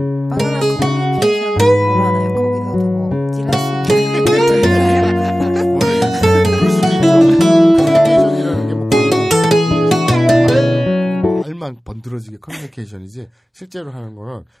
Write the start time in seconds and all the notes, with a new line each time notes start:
Already playing: C#3
0.37 G#3 A#4
0.61 G#4
0.79 C#3 F#4
1.18 G#3
1.22 G#4
1.56 G#2 B4
1.95 F#3
2.35 B3
2.74 F#3
3.11 C#3
3.49 F#4 F5
3.88 G#3 G#4
4.25 F4 A#4
4.63 F#2 F4
5.02 A#3
5.40 C#4
5.81 A#3 A#4
6.02 F#4
6.21 F#2 A4
6.45 G#4
6.61 E3 F#3 A3
6.83 F#4
7.00 C#3 E4
7.21 D4
7.38 E3 F#3 A3 E4
7.78 D3 F#4
7.87 E4
7.95 D4
8.05 E4
8.17 C#4 D4 F#4
8.53 A2
8.92 C#4 D4 F#4 G#4
9.12 F#4
9.31 E3 A4
9.43 A4
9.51 G#4
9.71 D4 E4 G#4
9.91 F#4
10.08 B2 E4
10.29 D4
10.47 D3 C#4 E4 G#4
10.86 F#3
11.23 E4 F#4 A4